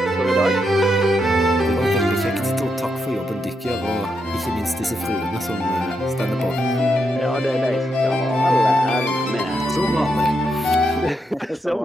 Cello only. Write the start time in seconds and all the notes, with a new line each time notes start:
0.07 F#2
0.65 G2
1.22 E2
1.81 G2
2.42 C3
3.65 F2
4.24 E2
4.83 F2
6.00 C3
6.58 B2
7.16 C3
9.46 D2
10.64 E2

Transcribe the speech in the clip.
for i dag. Det var veldig kjekt, og takk for jobben dykker, og ikke minst disse fruene som stender på. Ja, det er de som skal ha all æren her. Med, som vanlig. som